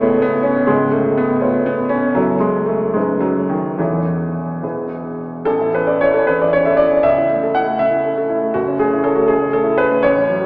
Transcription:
Already playing: C#1 C#2 G#3 A3 B3
0.00 E4 A4 C#5
0.22 B3
0.43 C#4
0.67 C#1 C#2 G#3
0.91 A3
1.17 B3
1.40 A3 F4 B4 C#5
1.66 B3
1.89 C#4
2.15 F#1 F#2 F#3 E4 A4 C#5
2.40 G#3
2.66 A3
2.94 F#1 F#2 G#3 D#4 A4 B4
3.21 F#3
3.50 D#3
3.78 E1 E2 E3 E4 A4 C#5
4.62 E1 E2 E4 G#4 B4
5.45 A1 A4
5.61 E4
5.75 C#4 B4
5.87 A4 D5
6.01 E4 C#5
6.13 C#4 A4
6.27 E2 B4
6.41 E4 D5
6.53 C#4 C#5
6.65 A4 E5
6.77 E4 D5
6.92 C#4
7.03 C#2 E5
7.18 E4
7.30 A3
7.43 A4
7.55 E4 F#5
7.68 A3
7.79 C#3 E5
7.90 E4
8.05 A3
8.18 A4
8.29 E4
8.42 A3
8.54 F#1 F#4
8.67 C#4
8.79 A3 G#4
8.93 E4
9.04 C#4 A4
9.15 A3 F#4
9.28 C#2 G#4
9.41 C#4
9.53 A3 A4
9.64 E4
9.78 C#4 B4
9.91 A3
10.03 A1 C#5
10.16 C#4
10.29 F#3
10.41 F#4

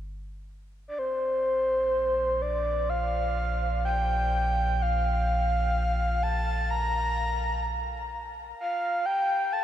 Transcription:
Already playing: G1
0.88 D5
0.96 A#1 C5
2.42 D5
2.89 F5
3.85 G5
4.82 F5
6.23 A5
6.70 A#5
8.60 F5
9.05 G5
9.53 A5

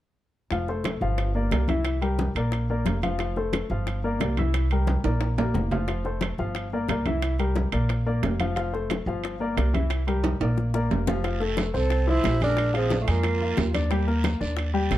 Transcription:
0.51 F1 F3 F4 F5, high bongo, high conga, high timbale
0.68 A3 A4 C5, high bongo, high conga
0.84 high bongo, high conga, high timbale, low timbale
1.01 G1 F3 F4 F5, high bongo, high conga
1.18 high bongo, high conga, high timbale
1.35 A#3 A#4 D5, high conga
1.51 C2 A#3 A#4 D5, high bongo, low bongo, high conga, high timbale, low timbale
1.68 E3 E4 E5, high bongo, high conga, high timbale
1.85 high bongo, high conga, high timbale
2.01 G3 G4 A#4, high bongo, high conga, high timbale
2.19 high bongo, high conga, low timbale
2.35 A#1 A#3 A#4 D5, high bongo, high conga, high timbale
2.52 high bongo, high conga, high timbale
2.70 A#3 A#4 D5, high conga
2.85 F1, high bongo, low bongo, high conga, high timbale, low timbale
3.02 F3 F4 F5, high bongo, high conga, high timbale
3.19 F3 F4 F5, high bongo, high conga, high timbale
3.36 A3 A4 C5, high bongo, high conga
3.53 high bongo, high conga, high timbale, low timbale
3.70 G1 F3 F4 F5, high bongo, high conga
3.87 high bongo, high conga, high timbale
4.04 A#3 A#4 D5, high conga
4.20 C2 A#3 A#4 D5, high bongo, low bongo, high conga, high timbale, low timbale
4.37 E3 E4 E5, high bongo, high conga, high timbale
4.54 high bongo, high conga, high timbale
4.70 G3 G4 A#4, high bongo, high conga, high timbale
4.87 high bongo, high conga, low timbale
5.04 A#1 A#3 A#4 D5, high bongo, high conga, high timbale
5.21 high bongo, high conga, high timbale
5.38 A#3 A#4 D5, high conga, low timbale
5.54 F1, high bongo, low bongo, low conga
5.71 F3 F4 F5, high bongo, low conga, low timbale
5.88 F3 F4 F5, high bongo, high conga, high timbale
6.05 A3 A4 C5, high bongo, high conga
6.21 high bongo, high conga, high timbale, low timbale
6.38 G1 F3 F4 F5, high bongo, high conga
6.55 high bongo, high conga, high timbale
6.72 A#3 A#4 D5, high conga
6.88 C2 A#3 A#4 D5, high bongo, low bongo, high conga, high timbale, low timbale
7.06 E3 E4 E5, high bongo, high conga, high timbale
7.22 high bongo, high conga, high timbale
7.39 G3 G4 A#4, high bongo, high conga, high timbale
7.56 high bongo, high conga, low timbale
7.72 A#1 A#3 A#4 D5, high bongo, high conga, high timbale
7.89 high bongo, high conga, high timbale
8.06 A#3 A#4 D5, high conga
8.23 F1, high bongo, low bongo, high conga, high timbale, low timbale
8.40 F3 F4 F5, high bongo, high conga, high timbale
8.56 F3 F4 F5, high bongo, high conga, high timbale
8.73 A3 A4 C5, high bongo, high conga
8.90 high bongo, high conga, high timbale, low timbale
9.06 G1 F3 F4 F5, high bongo, high conga
9.24 high bongo, high conga, high timbale
9.40 A#3 A#4 D5, high conga
9.57 C2 A#3 A#4 D5, high bongo, low bongo, high timbale, low timbale
9.73 E3 E4 E5, high bongo, high conga, high timbale
9.90 high bongo, high conga, high timbale
10.07 G3 G4 A#4, high bongo, high conga, high timbale
10.24 high bongo, high conga, high timbale
10.40 A#1 A#3 A#4 D5, high bongo, high conga, high timbale
10.57 high bongo, high conga
10.74 A#3 A#4 D5, high bongo, high conga
10.91 F1, high conga, low timbale
11.07 F3 F4 F5, low bongo, high conga, low timbale
11.24 F3 F4, high bongo, high conga, high timbale, long guiro
11.40 A3 A4, high bongo, high conga
11.57 high bongo, high conga, high timbale, low timbale, short guiro
11.74 C2 C4 A4 C5, high bongo, high conga, short guiro
11.90 high bongo, high conga, high timbale, long guiro
12.07 F3 E4 C5, high conga
12.24 A#1, high bongo, low bongo, high conga, high timbale, low timbale, short guiro
12.40 G#3 D4 G#4 A#4, high bongo, high conga, high timbale, short guiro
12.57 high bongo, high conga, high timbale, long guiro
12.74 F3 C4 F4 G#4, high bongo, high conga, high timbale
12.90 high bongo, high conga, low timbale, short guiro
13.01 A3 F4
13.07 F2 G#3 A#3 F4 G#4, high bongo, high conga, high timbale, short guiro
13.23 high bongo, high conga, high timbale, long guiro
13.41 F4 F5, high conga
13.57 D#2, high bongo, low bongo, high conga, high timbale, low timbale, short guiro
13.74 D4 D5, high bongo, high conga, high timbale, short guiro
13.91 G3 G4, high bongo, high conga, high timbale, long guiro
14.07 A#3 A#4, high bongo, high conga
14.24 high bongo, high conga, high timbale, low timbale, short guiro
14.41 D#2 D4 D5, high bongo, high conga, short guiro
14.57 high bongo, high conga, high timbale, long guiro
14.74 G3 G4, high conga
14.90 A1, high bongo, low bongo, high conga, high timbale, low timbale, short guiro

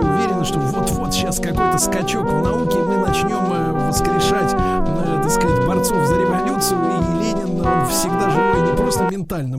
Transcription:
0.01 F#2 G4, kick
0.15 snare
0.26 F#3 A#3 F#4, snare
0.47 C#2 G4, snare
0.59 snare
0.71 F#3 A#3 G4, snare
0.81 snare
0.88 F#2 G4
0.92 F#4, kick
1.03 snare
1.14 F#3 A#3, snare
1.25 snare
1.34 F#3 A#3, snare
1.44 snare
1.53 E2 F#4, kick
1.79 G3 B3 E4, snare
1.98 B1 G4, snare
2.23 G3 B3 A#4, snare
2.42 E2 B4, kick
2.57 snare
2.66 G3 B3 B4, snare
2.79 snare
2.86 G3 B3 A#4, snare
3.05 E2 G4, kick
3.29 G3 B3 F#4, snare
3.44 snare
3.48 B1 G4
3.53 snare
3.73 G3 B3 G4
3.78 snare
3.92 E2 G4
3.97 kick
4.08 snare
4.17 G3 B3, snare
4.29 snare
4.38 G3 B3, snare
4.56 F#2 F#4, kick
4.81 F#3 A#3 E4, snare
4.94 snare
5.01 C#2 G4, snare
5.26 F#3 A#3 A#4, snare
5.46 F#2 B4, kick
5.60 snare
5.69 F#3 A#3 B4, snare
5.81 snare
5.88 F#3 A#3 A#4, snare
6.07 E2 B4
6.11 kick
6.24 snare
6.32 G3 B3 F#4
6.37 snare
6.47 snare
6.53 B1 G4
6.57 snare
6.70 snare
6.76 G3 B3 F#4
6.82 snare
6.99 E2 E4, kick
7.13 snare
7.24 G3 B3, snare
7.34 snare
7.42 G3 B3, snare
7.55 snare
7.62 E2 B3 F#4, kick
7.87 G3 B3 C#4 E4, snare
7.97 snare
8.07 B1 E4 G4, snare
8.31 G3 B3 F#4, snare
8.35 A#4
8.52 E2 G4 B4, kick
8.65 snare
8.75 G3 B3 G4 B4, snare
8.85 snare
8.95 G3 B3 F#4 A#4, snare

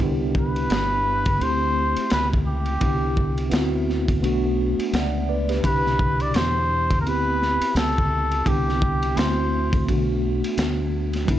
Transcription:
Already playing: B3
0.00 C2 D4 E4 G4
0.35 kick
0.39 B4
0.56 ride
0.70 G1, snare, hi-hat pedal, ride
1.25 kick, ride
1.38 D2 A3 C4 E4, ride
1.43 G4 C5
1.96 muted fingered electric bass stroke, ride
2.10 C#2 B4, snare, hi-hat pedal, ride
2.33 kick
2.47 G4
2.66 ride
2.80 C2 B3 D4 E4 G4, kick, ride
3.17 kick
3.38 ride
3.50 D2 B3 C4 E4 F4, snare, hi-hat pedal, ride
3.59 F#4
3.90 snare
4.08 kick, ride
4.20 B1 A3 B3 D4, ride
4.25 F#4
4.79 ride
4.93 C#2 D5 F#5, snare, hi-hat pedal, ride
5.29 B4 D5
5.49 G4 B4, snare, ride
5.62 C2 B2 D4 E4 B4, kick, ride
5.67 G4
5.86 snare
5.99 kick
6.20 D5, ride
6.34 E2 C5, snare, hi-hat pedal, ride
6.91 kick, ride
7.01 B3 A#4
7.05 D2 C4 E4 G4 B4, ride
7.42 snare
7.60 muted fingered electric bass stroke, ride
7.75 C#2 A4, snare, hi-hat pedal, ride
7.98 kick
8.31 ride
8.46 C2 B3 D4 E4 G4, kick, ride
8.69 snare
8.82 kick
9.03 ride
9.16 D2 A3 C4 E4 F#4 C5, snare, hi-hat pedal, ride
9.73 kick, ride
9.85 B1 A3 B3 D4, kick
9.89 F#4, ride
10.42 muted fingered electric bass stroke, ride
10.57 D2, snare, hi-hat pedal, ride
11.13 snare, ride
11.25 C2 G3 B3 D4, kick, ride
11.31 E4

